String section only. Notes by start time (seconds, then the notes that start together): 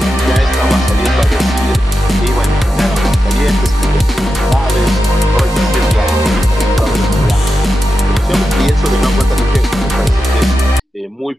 Already playing: C4 G4 D5 D#5
1.75 G3 D4 A#4
4.52 G#3 D#4 C5
7.30 G3 D4 G4
10.07 C4 D5 D#5